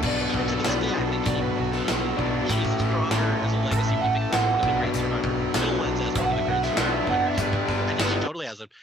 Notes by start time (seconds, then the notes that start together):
0.01 B1 B2 F#3 B3 D4, kick, crash
0.07 D5
0.21 B4
0.34 B1 F#3 F#4, kick
0.49 A4
0.65 B1 B3 D5, snare, closed hi-hat
0.80 B4
0.95 B1 D4 F#4
1.09 A4
1.26 B1 F#4 D5, kick, closed hi-hat
1.43 B4
1.57 B1 B3 F#4
1.72 A4, snare
1.88 B1 F#3 F#4, snare, closed hi-hat
2.17 B1 B2 F#3 B3 D4, kick
2.48 A1 A2 E3 A3 C#4 E4, kick, closed hi-hat
2.65 kick
2.80 A1 E3, kick, snare
3.11 A1 A3, snare, closed hi-hat
3.42 A1 C#4
3.71 A1 A4 B4, kick, closed hi-hat
3.87 E5
4.01 A1 A3 F#5
4.16 A5
4.32 A1 E3 F#5, snare, closed hi-hat
4.62 B1 B2 F#3 B3 D4, kick
4.94 B1 B2, closed hi-hat
5.24 B1 F#3, kick
5.54 B1 B3, snare, closed hi-hat
5.85 B1 D4
6.15 B1 F#4 F#5, kick, closed hi-hat
6.32 E5
6.46 B1 B3 F#5
6.62 E5, snare
6.75 B1 B2 F#3 B3 D4 F#5, snare, closed hi-hat
6.79 F#3
6.93 E5
7.07 F#1 D4 F#5, kick
7.26 E5
7.37 G1 G2 D3 G3 B3 D4, kick, closed hi-hat
7.41 B4
7.53 kick
7.68 G1 D3, kick, snare
8.00 G1 B3, snare, closed hi-hat